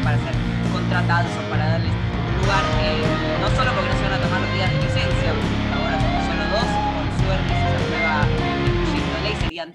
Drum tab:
CC |----------------|x---x---x---x---|x---x---x---x---|x---x---x---x---|
HH |o-o-o-o---------|----------------|----------------|----------------|
SD |----o---o-------|----o-------o---|----o-------o---|----o-------o---|
T1 |----------oo----|----------------|----------------|----------------|
T2 |------------o---|----------------|----------------|----------------|
FT |--------------oo|----------------|----------------|----------------|
BD |o-o-------------|o-o----o--o----o|o-o-----o-------|o-o----o--o----o|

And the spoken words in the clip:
para ser contratados o para darles un lugar, em, no solo porque no se van a tomar los días de licencia, pues hasta ahora son solo dos y con suerte si se aprueba este proyecto de ley serían